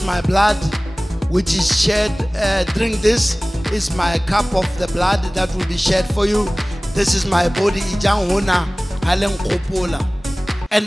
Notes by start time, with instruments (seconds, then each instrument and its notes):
0.00 analog synth bass F#1, synth arpeggio sound F#4, open hi-hat, shaker
0.12 analog synth bass F#1, synth arpeggio sound A4, mid tom, shaker
0.24 synth arpeggio sound E3, kick, mid tom, shaker
0.37 analog synth bass A1, low woodblock
0.49 analog synth bass A1, synth arpeggio sound C#4, open hi-hat, shaker
0.61 analog synth bass A1, synth arpeggio sound E3, mid tom, shaker
0.73 synth arpeggio sound E4, kick, clap, shaker
0.86 analog synth bass A1, synth arpeggio sound E3
0.98 analog synth bass A1, synth arpeggio sound A4, mid tom, open hi-hat, low woodblock, shaker
1.10 analog synth bass A1, synth arpeggio sound E3, shaker
1.22 synth arpeggio sound C#4, kick, shaker
1.34 analog synth bass A1, synth arpeggio sound E3, mid tom, shaker
1.46 analog synth bass A1, synth arpeggio sound E4, open hi-hat, shaker
1.59 analog synth bass A1, synth arpeggio sound E3, low woodblock, shaker
1.71 synth arpeggio sound A4, kick, clap, mid tom, shaker
1.83 analog synth bass A1, shaker
1.95 analog synth bass A1, synth arpeggio sound E3, open hi-hat, shaker
2.08 analog synth bass A1, synth arpeggio sound C#4, mid tom, shaker
2.20 synth arpeggio sound E3, kick, low woodblock, shaker
2.32 analog synth bass A1
2.44 analog synth bass A1, synth arpeggio sound C#4, mid tom, open hi-hat, shaker
2.56 analog synth bass A1, synth arpeggio sound E3, shaker
2.68 synth arpeggio sound E4, kick, clap, shaker
2.81 analog synth bass A1, synth arpeggio sound E3, mid tom, low woodblock
2.93 analog synth bass A1, synth arpeggio sound A4, open hi-hat, shaker
3.05 analog synth bass A1, synth arpeggio sound E3, shaker
3.17 synth arpeggio sound C#4, kick, mid tom, shaker
3.30 analog synth bass A1, synth arpeggio sound E3, clap, shaker
3.42 analog synth bass A1, synth arpeggio sound E4, open hi-hat, low woodblock, shaker
3.54 analog synth bass A1, synth arpeggio sound E3, mid tom, shaker
3.66 synth arpeggio sound A4, kick, clap, shaker
3.78 analog synth bass A1, shaker
3.90 analog synth bass A1, synth arpeggio sound E3, mid tom, open hi-hat, shaker
4.03 analog synth bass A1, synth arpeggio sound C#4, low woodblock, shaker
4.15 synth arpeggio sound E3, kick, shaker
4.27 analog synth bass E1, mid tom
4.39 analog synth bass E1, synth arpeggio sound B3, open hi-hat, shaker
4.52 analog synth bass E1, synth arpeggio sound E3, shaker
4.63 synth arpeggio sound D4, kick, clap, mid tom, low woodblock, shaker
4.76 analog synth bass E1, synth arpeggio sound E3
4.88 analog synth bass E1, synth arpeggio sound E4, open hi-hat, shaker
5.00 analog synth bass E1, synth arpeggio sound E3, mid tom, shaker
5.12 synth arpeggio sound B3, kick, shaker
5.25 analog synth bass E1, synth arpeggio sound E3, low woodblock, shaker
5.37 analog synth bass E1, synth arpeggio sound D4, mid tom, open hi-hat, shaker
5.49 analog synth bass E1, synth arpeggio sound E3, shaker
5.61 synth arpeggio sound E4, kick, clap, shaker
5.73 analog synth bass E1, mid tom, shaker
5.85 analog synth bass E1, synth arpeggio sound E3, open hi-hat, low woodblock, shaker
5.98 analog synth bass E1, synth arpeggio sound B3, shaker
6.10 synth arpeggio sound E3, kick, mid tom, shaker
6.22 analog synth bass E1, shaker
6.34 analog synth bass E1, synth arpeggio sound B3, open hi-hat, shaker
6.47 analog synth bass E1, synth arpeggio sound E3, mid tom, low woodblock, shaker
6.59 synth arpeggio sound D4, kick, clap, shaker
6.71 analog synth bass E1, synth arpeggio sound E3, shaker
6.83 analog synth bass E1, synth arpeggio sound E4, mid tom, open hi-hat, shaker
6.95 analog synth bass E1, synth arpeggio sound E3, shaker
7.07 synth arpeggio sound B3, kick, low woodblock, shaker
7.20 analog synth bass E1, synth arpeggio sound E3, clap, mid tom, shaker
7.32 analog synth bass E2, synth arpeggio sound E3, open hi-hat, shaker
7.44 analog synth bass E1, synth arpeggio sound B3, shaker
7.56 synth arpeggio sound G#3, clap, mid tom, shaker
7.69 analog synth bass E1, synth arpeggio sound G#3, low woodblock, shaker
7.81 analog synth bass E1, synth arpeggio sound E4, open hi-hat, shaker
7.93 analog synth bass E1, synth arpeggio sound G#3, mid tom, shaker
8.05 synth arpeggio sound F#3, kick, mid tom, crash, shaker
8.17 analog synth bass F#1, low woodblock
8.29 analog synth bass F#1, synth arpeggio sound C#4, open hi-hat, shaker
8.42 analog synth bass F#1, synth arpeggio sound F#3, mid tom, shaker
8.54 synth arpeggio sound F#4, kick, clap, shaker
8.66 analog synth bass F#1, synth arpeggio sound F#3
8.78 analog synth bass F#1, synth arpeggio sound A4, mid tom, open hi-hat, low woodblock, shaker
8.91 analog synth bass F#1, synth arpeggio sound F#3, shaker
9.03 synth arpeggio sound C#4, kick, shaker
9.15 analog synth bass F#1, synth arpeggio sound F#3, mid tom, shaker
9.27 analog synth bass F#1, synth arpeggio sound F#4, open hi-hat, shaker
9.39 analog synth bass F#1, synth arpeggio sound F#3, low woodblock, shaker
9.51 synth arpeggio sound A4, kick, clap, mid tom, shaker
9.64 analog synth bass F#1, shaker
9.76 analog synth bass F#1, synth arpeggio sound F#3, open hi-hat, shaker
9.88 analog synth bass F#1, synth arpeggio sound C#4, mid tom, shaker
10.00 synth arpeggio sound F#3, kick, low woodblock, shaker
10.13 analog synth bass F#1
10.25 analog synth bass F#1, synth arpeggio sound C#4, mid tom, open hi-hat, shaker
10.37 analog synth bass F#1, synth arpeggio sound F#3, shaker
10.49 synth arpeggio sound F#4, kick, clap, shaker
10.61 analog synth bass F#1, synth arpeggio sound F#3, mid tom, low woodblock